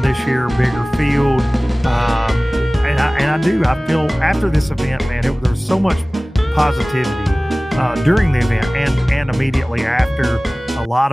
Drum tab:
CC |------------------------------------------------|x-----------------------------------------------|------------------------------------------------|------------------------------------------------|
HH |------------------------------------------------|------x-----x-----x-----x-----x-----x-----x-----|x-----x-----x-----x-----x-----x-----x-----x-----|x-----x-----x-----x-----x-----x-----x-----x-----|
SD |o---o-------o---o-------o---o-------o---o---o---|------------r-----------------------r-----------|------------r-----------------------r-----------|------------r-----------------------r-----------|
BD |o-----------------------o-----------------------|o-----------------------o-----------------------|o-----------------------o-----------------------|o-----------------------o-----------------------|

CC |------------------------------------------------|------------------------------------------------|
HH |x-----x-----x-----x-----x-----x-----x-----x-----|x-----x-----x-----x-----x-----x-----x-----x-----|
SD |------------r-----------------------r--------r--|------------r-----r-----------------r-----------|
BD |o-----------------------o-----------------------|o-----------------------o-----------------------|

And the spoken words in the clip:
this year, bigger field, um, and I and I do. I feel after this event, man, it, there was so much positivity uh, during the event and and immediately after. A lot